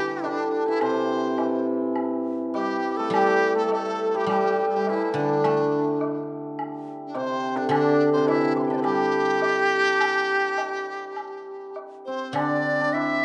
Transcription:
0.00 0.23 D3 medium
0.00 0.32 E3 medium
0.00 2.53 G3 medium
0.00 0.25 G4 loud
0.24 0.74 D3 medium
0.24 0.68 D4 medium
0.24 low woodblock soft
0.67 1.38 E3 medium
0.67 0.83 E4 medium
0.81 5.24 C3 medium
0.81 1.67 C5 medium
0.81 high woodblock medium
1.38 4.90 E3 medium
1.38 high woodblock soft
1.38 low woodblock soft
1.96 high woodblock soft
2.54 3.05 G3 medium
2.54 2.98 G4 medium
2.54 low woodblock soft
2.97 3.55 A3 medium
2.97 3.12 A4 medium
3.10 4.25 G3 medium
3.10 3.61 G3 medium
3.10 3.54 G4 medium
3.10 high woodblock medium
3.55 3.68 A3 medium
3.55 3.71 A4 medium
3.68 8.12 A3 medium
3.68 low woodblock soft
3.73 4.11 A4 medium
4.11 4.29 G3 medium
4.11 4.18 A4 medium
4.16 4.28 G4 medium
4.26 6.00 G3 medium
4.26 4.35 G3 medium
4.26 4.66 G4 medium
4.26 high woodblock soft
4.35 4.43 G3 medium
4.43 4.49 G3 medium
4.49 4.59 G3 medium
4.59 4.67 G3 medium
4.67 4.76 G3 soft
4.67 4.76 A4 medium
4.75 8.84 G3 medium
4.75 4.91 G4 medium
4.87 5.12 E3 medium
4.87 5.17 E4 medium
4.87 low woodblock soft
5.12 6.85 D3 medium
5.12 5.24 E3 soft
5.12 6.30 D4 medium
5.18 7.21 D3 medium
5.44 6.58 A3 soft
5.44 high woodblock medium
6.01 low woodblock soft
6.59 high woodblock medium
7.07 7.19 D4 medium
7.15 7.62 C3 medium
7.15 7.58 C5 medium
7.15 low woodblock soft
7.56 7.69 D3 medium
7.56 7.70 D4 medium
7.69 9.41 D3 medium
7.69 8.21 D3 medium
7.69 8.10 D4 medium
7.69 high woodblock medium
8.13 8.76 C3 medium
8.13 8.30 C5 medium
8.28 8.76 E3 medium
8.28 8.55 E4 medium
8.28 low woodblock soft
8.56 8.63 C6 soft
8.56 8.58 D6 soft
8.64 8.69 G5 medium
8.64 8.66 A5 soft
8.69 12.14 D3 medium
8.69 8.76 D5 medium
8.69 8.71 E5 medium
8.77 8.81 C5 medium
8.82 13.24 G3 medium
8.82 11.76 G4 loud
8.82 8.86 A4 medium
8.82 high woodblock medium
9.42 low woodblock medium
10.01 high woodblock medium
10.58 high woodblock soft
10.58 low woodblock soft
11.16 high woodblock soft
11.76 low woodblock soft
12.05 13.24 C4 medium
12.05 12.37 C5 medium
12.33 13.24 D3 medium
12.33 12.80 D4 medium
12.33 12.95 D5 medium
12.33 high woodblock medium
12.81 13.24 D4 medium
12.93 13.24 E4 medium
12.93 13.24 E5 medium
12.93 low woodblock soft

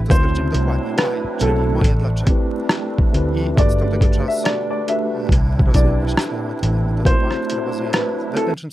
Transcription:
0.00 0.10 C4 medium
0.00 0.12 D4 medium
0.00 0.11 E4 medium
0.00 1.80 E4 medium
0.00 0.12 G4 medium
0.00 0.11 B4 medium
0.09 0.50 D2 loud
0.09 1.82 F#3 medium
0.09 1.07 A3 loud
0.09 1.08 C4 medium
0.09 3.54 C4 medium
0.09 8.54 D4 medium
0.09 1.09 E4 medium
0.09 1.09 F#4 medium
0.09 0.97 C5 medium
0.09 kick loud
0.09 closed hi-hat medium
0.13 1.09 C5 loud
0.54 0.77 C2 medium
0.54 closed hi-hat medium
0.98 1.37 B4 medium
0.98 cross-stick loud
0.98 closed hi-hat medium
1.24 muted fingered electric bass stroke soft
1.39 1.80 B1 medium
1.39 1.83 A3 medium
1.39 1.84 C4 medium
1.39 1.84 E4 medium
1.39 1.85 F#4 medium
1.39 2.07 A4 medium
1.39 closed hi-hat medium
1.43 1.85 A4 medium
1.81 2.22 A1 medium
1.81 5.28 G3 medium
1.81 5.28 A3 medium
1.81 kick medium
1.81 closed hi-hat medium
2.26 2.95 A3 medium
2.26 2.95 C4 medium
2.26 2.96 E4 medium
2.26 2.96 G4 medium
2.26 kick medium
2.26 closed hi-hat medium
2.31 2.97 B4 medium
2.69 cross-stick loud
2.69 closed hi-hat medium
2.98 kick medium
3.12 3.54 D2 medium
3.12 3.48 A3 medium
3.12 3.48 C4 medium
3.12 3.49 E4 medium
3.12 3.49 G4 medium
3.12 closed hi-hat medium
3.17 3.50 B4 loud
3.56 4.23 G1 medium
3.56 5.29 D3 medium
3.56 4.55 A3 loud
3.56 4.56 D4 medium
3.56 4.56 F#4 medium
3.56 4.57 G4 medium
3.56 4.24 D5 loud
3.56 kick loud
3.56 closed hi-hat medium
3.61 4.57 B4 loud
4.01 kick medium
4.01 closed hi-hat medium
4.28 4.45 E5 medium
4.44 4.68 D5 medium
4.44 cross-stick medium
4.44 closed hi-hat medium
4.70 4.88 D5 medium
4.87 5.31 A3 medium
4.87 5.32 D4 medium
4.87 5.32 F#4 medium
4.87 5.33 G4 medium
4.87 5.28 E5 medium
4.87 closed hi-hat medium
4.92 5.33 B4 medium
5.29 5.70 C2 loud
5.29 7.03 D3 medium
5.29 7.04 C4 medium
5.29 7.03 E4 medium
5.29 kick medium
5.29 closed hi-hat medium
5.59 kick medium
5.74 6.15 B1 medium
5.74 6.72 C4 medium
5.74 6.73 D4 medium
5.74 6.73 E4 medium
5.74 6.74 G4 medium
5.74 5.99 D5 medium
5.74 kick medium
5.74 closed hi-hat medium
5.78 6.75 B4 medium
6.17 cross-stick medium
6.17 closed hi-hat medium
6.63 7.02 A1 medium
6.63 closed hi-hat medium
7.04 8.54 C3 medium
7.04 8.54 F#3 medium
7.04 8.03 A3 loud
7.04 8.04 C4 medium
7.04 8.54 E4 medium
7.04 8.04 E4 medium
7.04 8.05 F#4 medium
7.04 7.89 C5 medium
7.04 kick loud
7.04 closed hi-hat medium
7.09 8.05 C5 loud
7.31 cross-stick soft
7.50 closed hi-hat medium
7.93 8.33 B4 medium
7.93 cross-stick loud
7.93 closed hi-hat medium
8.34 8.54 A3 medium
8.34 8.54 C4 medium
8.34 8.54 E4 medium
8.34 8.54 F#4 medium
8.34 8.54 A4 medium
8.34 closed hi-hat medium
8.39 8.54 B4 medium

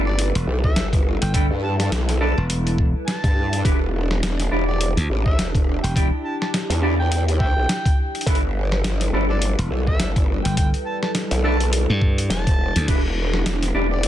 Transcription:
0.00 0.32 G1 loud
0.00 3.61 G3 medium
0.00 8.23 E4 medium
0.00 3.61 A4 medium
0.00 3.61 B4 medium
0.06 0.25 D5 medium
0.19 closed hi-hat medium
0.35 0.46 E1 loud
0.35 closed hi-hat soft
0.47 0.74 B1 loud
0.64 0.83 E5 loud
0.64 kick medium
0.76 1.19 G1 loud
0.76 snare loud
0.76 closed hi-hat medium
0.93 kick loud
0.93 closed hi-hat soft
1.22 1.48 G1 loud
1.22 1.30 G5 medium
1.22 closed hi-hat medium
1.34 1.46 D4 loud
1.34 1.46 E4 medium
1.34 1.46 A4 medium
1.34 1.46 D5 loud
1.34 1.45 G5 medium
1.34 kick loud
1.34 closed hi-hat medium
1.50 1.90 G2 loud
1.63 1.74 A5 medium
1.80 1.88 A5 medium
1.80 snare soft
1.80 closed hi-hat soft
1.92 2.35 B1 medium
1.92 snare loud
1.92 closed hi-hat medium
2.09 snare soft
2.09 closed hi-hat medium
2.21 2.32 D4 medium
2.21 2.32 E4 medium
2.21 2.32 A4 medium
2.21 2.32 D5 loud
2.21 2.42 A5 medium
2.38 2.93 E1 loud
2.50 closed hi-hat medium
2.67 closed hi-hat soft
2.78 kick medium
3.07 3.65 A5 loud
3.07 snare loud
3.07 closed hi-hat medium
3.24 3.63 G2 loud
3.24 kick loud
3.24 closed hi-hat soft
3.53 closed hi-hat soft
3.64 4.49 E1 loud
3.64 3.76 D4 loud
3.64 8.23 D4 medium
3.64 3.76 E4 medium
3.64 3.76 G4 medium
3.64 8.23 G4 medium
3.64 3.76 B4 loud
3.64 kick loud
3.64 closed hi-hat medium
4.11 snare medium
4.23 snare loud
4.23 closed hi-hat medium
4.40 snare soft
4.40 closed hi-hat medium
4.51 4.95 E1 loud
4.51 4.63 D4 medium
4.51 4.63 E4 medium
4.51 4.63 G4 medium
4.51 4.63 D5 medium
4.68 4.87 D5 medium
4.81 closed hi-hat medium
4.97 5.07 D2 medium
4.97 closed hi-hat soft
5.10 5.36 A1 loud
5.26 5.45 E5 medium
5.26 kick medium
5.38 5.81 E1 loud
5.38 snare loud
5.38 closed hi-hat medium
5.55 kick loud
5.55 closed hi-hat soft
5.83 6.10 E1 loud
5.83 5.91 G5 medium
5.83 closed hi-hat medium
5.95 6.07 D4 loud
5.95 6.07 E4 medium
5.95 6.07 G4 medium
5.95 6.07 D5 loud
5.95 6.06 G5 medium
5.95 kick loud
5.95 closed hi-hat medium
6.25 6.35 A5 medium
6.41 6.49 A5 medium
6.41 snare medium
6.54 snare loud
6.54 closed hi-hat medium
6.70 7.29 E2 loud
6.70 snare soft
6.70 closed hi-hat soft
6.82 6.94 D4 medium
6.82 6.94 E4 medium
6.82 6.94 G4 medium
6.82 6.94 D5 loud
6.99 7.07 G5 medium
7.11 7.22 G5 medium
7.11 closed hi-hat medium
7.28 7.54 D#2 loud
7.28 closed hi-hat soft
7.40 7.47 E5 medium
7.40 7.98 G5 loud
7.40 kick medium
7.56 7.67 B1 loud
7.69 snare loud
7.69 closed hi-hat medium
7.86 kick loud
7.86 closed hi-hat soft
8.15 closed hi-hat soft
8.21 closed hi-hat soft
8.26 9.11 G1 loud
8.26 12.85 G3 medium
8.26 8.38 D4 loud
8.26 8.38 E4 loud
8.26 14.07 E4 medium
8.26 8.38 A4 medium
8.26 12.85 A4 medium
8.26 8.38 B4 loud
8.26 12.85 B4 medium
8.26 kick loud
8.26 closed hi-hat medium
8.35 closed hi-hat soft
8.72 snare medium
8.84 snare loud
8.84 closed hi-hat medium
9.01 snare soft
9.01 closed hi-hat medium
9.13 9.56 G1 loud
9.13 9.25 D4 medium
9.13 9.25 E4 medium
9.13 9.25 A4 medium
9.13 9.25 D5 medium
9.30 9.37 A4 medium
9.30 9.49 D5 loud
9.42 closed hi-hat medium
9.59 9.69 E1 loud
9.59 closed hi-hat soft
9.70 9.98 B1 medium
9.87 10.06 E5 medium
9.87 kick medium
10.00 10.43 G1 loud
10.00 snare loud
10.00 closed hi-hat medium
10.16 kick loud
10.16 closed hi-hat soft
10.44 10.71 G1 loud
10.44 10.53 G5 medium
10.44 closed hi-hat medium
10.57 10.68 G5 medium
10.57 kick loud
10.57 closed hi-hat medium
10.74 closed hi-hat soft
10.86 10.97 A5 medium
11.03 11.11 A5 medium
11.03 snare medium
11.15 snare loud
11.15 closed hi-hat medium
11.31 11.87 B1 loud
11.31 snare soft
11.31 closed hi-hat medium
11.44 11.55 D4 medium
11.44 11.55 E4 medium
11.44 11.55 A4 medium
11.44 11.55 D5 loud
11.44 11.51 E5 medium
11.44 11.65 A5 loud
11.60 closed hi-hat soft
11.73 closed hi-hat medium
11.90 12.29 G2 loud
12.02 kick medium
12.18 closed hi-hat soft
12.30 12.73 E1 loud
12.30 12.88 A5 loud
12.30 snare loud
12.30 closed hi-hat medium
12.47 kick loud
12.47 closed hi-hat soft
12.76 12.86 D2 loud
12.76 closed hi-hat medium
12.88 13.73 E1 loud
12.88 12.99 D4 loud
12.88 14.07 D4 medium
12.88 12.99 E4 medium
12.88 12.99 G4 medium
12.88 14.07 G4 medium
12.88 12.99 B4 loud
12.88 kick loud
12.88 closed hi-hat medium
12.88 crash medium
13.34 snare medium
13.46 snare loud
13.46 closed hi-hat medium
13.63 snare soft
13.63 closed hi-hat medium
13.74 14.07 E1 loud
13.74 13.86 D4 medium
13.74 13.86 E4 medium
13.74 13.86 G4 medium
13.74 13.86 D5 medium
13.92 14.07 D5 medium
14.03 closed hi-hat medium

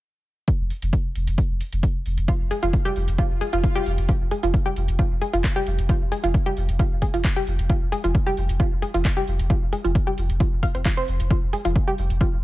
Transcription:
0.48 kick loud
0.48 closed hi-hat medium
0.60 0.70 F1 medium
0.70 open hi-hat loud
0.82 0.93 F1 medium
0.82 closed hi-hat medium
0.93 kick loud
0.93 closed hi-hat medium
1.15 1.27 F1 medium
1.15 open hi-hat medium
1.27 1.38 F1 medium
1.27 closed hi-hat medium
1.38 kick loud
1.38 closed hi-hat medium
1.50 1.60 F1 medium
1.61 open hi-hat loud
1.72 1.83 F1 medium
1.72 closed hi-hat medium
1.83 kick loud
1.83 closed hi-hat medium
2.06 2.17 F1 loud
2.06 open hi-hat medium
2.18 2.28 F1 medium
2.18 closed hi-hat medium
2.28 2.35 F4 medium
2.28 kick loud
2.28 closed hi-hat medium
2.40 2.51 F1 medium
2.51 2.58 G#4 medium
2.51 open hi-hat loud
2.63 2.73 F1 medium
2.63 2.69 F4 medium
2.63 closed hi-hat medium
2.73 kick loud
2.73 closed hi-hat medium
2.85 2.89 G4 loud
2.96 3.07 F1 loud
2.96 open hi-hat medium
3.08 3.18 F1 medium
3.08 closed hi-hat medium
3.18 3.25 F4 medium
3.18 kick loud
3.18 closed hi-hat medium
3.18 swell medium
3.30 3.41 F1 medium
3.41 3.48 G#4 medium
3.41 open hi-hat loud
3.53 3.63 F1 medium
3.53 3.59 F4 medium
3.53 closed hi-hat medium
3.64 kick loud
3.64 closed hi-hat medium
3.75 3.79 G4 loud
3.86 3.97 F1 loud
3.86 open hi-hat loud
3.98 4.08 F1 medium
3.98 closed hi-hat medium
4.09 4.16 F4 medium
4.09 kick loud
4.09 closed hi-hat medium
4.21 4.31 F1 medium
4.31 4.38 G#4 medium
4.31 open hi-hat loud
4.43 4.54 F1 medium
4.43 4.49 F4 medium
4.43 closed hi-hat medium
4.54 kick loud
4.54 closed hi-hat medium
4.66 4.69 G4 loud
4.76 4.88 F1 loud
4.76 open hi-hat medium
4.88 4.99 F1 medium
4.88 closed hi-hat medium
4.99 5.06 F4 medium
4.99 kick loud
4.99 closed hi-hat medium
5.11 5.21 F1 medium
5.21 5.28 G#4 medium
5.21 open hi-hat loud
5.33 5.44 F1 medium
5.33 5.40 F4 medium
5.33 closed hi-hat medium
5.44 kick loud
5.44 clap loud
5.44 closed hi-hat medium
5.56 5.60 G4 loud
5.67 5.78 F1 loud
5.67 open hi-hat medium
5.79 5.89 F1 medium
5.79 closed hi-hat medium
5.89 5.96 F4 medium
5.89 kick loud
5.89 closed hi-hat medium
6.01 6.12 F1 medium
6.12 6.19 G#4 medium
6.12 open hi-hat loud
6.24 6.34 F1 medium
6.24 6.30 F4 medium
6.24 closed hi-hat medium
6.34 kick loud
6.34 closed hi-hat medium
6.46 6.50 G4 loud
6.57 6.68 F1 medium
6.57 open hi-hat medium
6.69 6.79 F1 medium
6.69 closed hi-hat medium
6.79 6.86 F4 medium
6.79 kick loud
6.79 closed hi-hat medium
6.91 7.02 F1 medium
7.02 7.09 G#4 medium
7.02 kick medium
7.02 open hi-hat loud
7.14 7.24 F1 medium
7.14 7.20 F4 medium
7.14 closed hi-hat medium
7.24 kick loud
7.24 clap loud
7.24 closed hi-hat medium
7.36 7.40 G4 loud
7.47 7.58 F1 loud
7.47 open hi-hat loud
7.59 7.69 F1 medium
7.59 closed hi-hat medium
7.70 7.77 F4 medium
7.70 kick loud
7.70 closed hi-hat medium
7.81 7.92 F1 medium
7.92 7.99 G#4 medium
7.92 open hi-hat loud
8.04 8.14 F1 medium
8.04 8.10 F4 medium
8.04 closed hi-hat medium
8.15 kick loud
8.15 closed hi-hat medium
8.27 8.30 G4 loud
8.37 8.49 F1 loud
8.37 open hi-hat medium
8.49 8.60 F1 medium
8.49 closed hi-hat medium
8.60 8.67 F4 medium
8.60 kick loud
8.60 closed hi-hat medium
8.72 8.82 F1 medium
8.82 8.89 G#4 medium
8.82 open hi-hat loud
8.94 9.05 F1 medium
8.94 9.00 F4 medium
8.94 closed hi-hat medium
9.05 kick loud
9.05 clap loud
9.05 closed hi-hat medium
9.17 9.21 G4 loud
9.27 9.39 F1 loud
9.27 open hi-hat medium
9.39 9.50 F1 medium
9.39 closed hi-hat medium
9.50 9.57 F4 medium
9.50 kick loud
9.50 closed hi-hat medium
9.62 9.72 F1 medium
9.73 9.80 G#4 medium
9.73 open hi-hat loud
9.84 9.95 F1 medium
9.84 9.91 F4 medium
9.84 closed hi-hat medium
9.95 kick loud
9.95 closed hi-hat medium
10.07 10.11 G4 loud
10.18 10.29 F1 medium
10.18 open hi-hat medium
10.30 10.40 F1 medium
10.30 closed hi-hat medium
10.40 10.47 F4 medium
10.40 kick loud
10.40 closed hi-hat medium
10.52 10.63 F1 medium
10.63 10.70 F5 medium
10.63 kick medium
10.63 open hi-hat loud
10.75 10.85 F1 medium
10.75 10.81 C5 medium
10.75 closed hi-hat medium
10.85 10.92 F4 medium
10.85 kick loud
10.85 clap loud
10.85 closed hi-hat medium
10.97 11.03 C5 loud
11.08 11.19 F1 loud
11.08 open hi-hat medium
11.20 11.30 F1 medium
11.20 closed hi-hat medium
11.31 11.37 F4 medium
11.31 kick loud
11.31 closed hi-hat medium
11.42 11.53 F1 medium
11.53 11.60 G#4 medium
11.53 open hi-hat loud
11.65 11.75 F1 medium
11.65 11.71 F4 medium
11.65 closed hi-hat medium
11.76 kick loud
11.76 closed hi-hat medium
11.88 11.91 G4 loud
11.98 12.10 F1 loud
11.98 open hi-hat medium
12.10 12.21 F1 medium
12.10 closed hi-hat medium
12.21 12.28 F4 medium
12.21 kick loud
12.21 closed hi-hat medium
12.33 12.43 F1 medium

